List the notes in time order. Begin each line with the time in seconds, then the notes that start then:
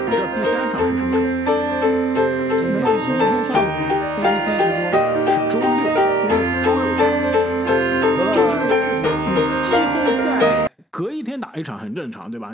Already playing: D#2 C4 A#4 C5 D#5 F5 G5 A#5
0.07 F4 A#5
0.11 A#4
0.32 C5
0.42 D#4 A#4 C5
0.55 A#4
0.77 F2 C4 A4
1.00 C4
1.12 A4
1.24 C5
1.46 D4 A4 D5 A5
1.70 C5
1.82 C4 A4
1.92 A4
2.15 C3 A4 C5
2.39 C4
2.50 A4
2.62 C5
2.85 D#4 A4 A5
3.08 C5
3.19 D4 A4 A5
3.31 A4
3.54 D#2 D#4 G4 G5
3.78 D#4
3.89 G4
4.01 D5
4.23 F4 G4 F5 A#5
4.47 D#5
4.59 G4
4.70 D5
4.92 A#2 G4 D#5
5.15 D#4
5.26 G4
5.39 D#5
5.61 D#4 G4 A#5
5.85 D#5
5.95 G4 A#4
6.07 D5
6.30 F2 F4 A4
6.53 C4
6.64 D#4 A4
6.76 C5
6.98 D4 A4 D5 A5
7.23 C5
7.33 C4 A4
7.46 A4
7.67 C3 F4 A4 C5
7.92 C4
8.02 D#4 A4
8.16 C5
8.36 D4 A4 A5
8.60 C5
8.69 C4 A4 G5
8.82 A4
9.04 D#2 D#4 A#4
9.27 C4
9.36 A#4
9.50 C5
9.71 D4 A#4 F5 A#5
9.96 C5
10.05 A#4
10.09 C4
10.19 A#4
10.40 D#2 A#3 A#4 D#5